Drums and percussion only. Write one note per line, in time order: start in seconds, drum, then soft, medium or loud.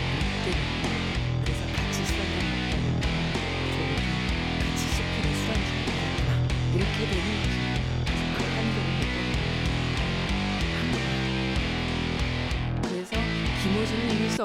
0.21 kick loud
0.21 crash medium
0.52 kick loud
0.52 crash medium
0.84 snare loud
0.84 crash loud
1.15 kick medium
1.15 crash medium
1.46 kick medium
1.46 crash medium
1.77 kick loud
1.77 crash medium
2.09 kick loud
2.09 crash loud
2.40 kick loud
2.40 crash medium
2.72 kick medium
2.72 crash medium
3.03 kick loud
3.03 crash medium
3.34 snare loud
3.34 crash medium
3.66 crash medium
3.97 kick loud
3.97 crash medium
4.28 kick loud
4.28 crash medium
4.60 kick loud
4.60 crash medium
4.92 kick loud
4.92 crash medium
5.24 kick medium
5.24 crash medium
5.55 kick loud
5.55 crash medium
5.87 snare loud
5.87 crash medium
6.18 kick medium
6.18 crash medium
6.50 kick medium
6.50 crash medium
6.81 kick loud
6.81 crash medium
7.13 kick loud
7.13 crash loud
7.44 kick loud
7.44 crash medium
7.76 kick medium
7.76 crash medium
8.07 kick loud
8.07 crash medium
8.39 snare loud
8.39 crash medium
8.71 crash medium
9.02 kick loud
9.02 crash medium
9.34 kick loud
9.34 crash medium
9.66 kick loud
9.66 crash medium
9.97 kick loud
9.97 crash medium
10.29 kick loud
10.29 crash medium
10.61 kick loud
10.61 crash medium
10.93 snare loud
10.93 crash medium
11.25 crash medium
11.56 kick loud
11.56 crash medium
11.88 crash medium
12.19 kick loud
12.19 china medium
12.51 kick loud
12.83 snare loud
12.83 china medium
13.15 kick loud
13.46 kick loud
13.46 china medium
14.09 snare loud
14.09 china medium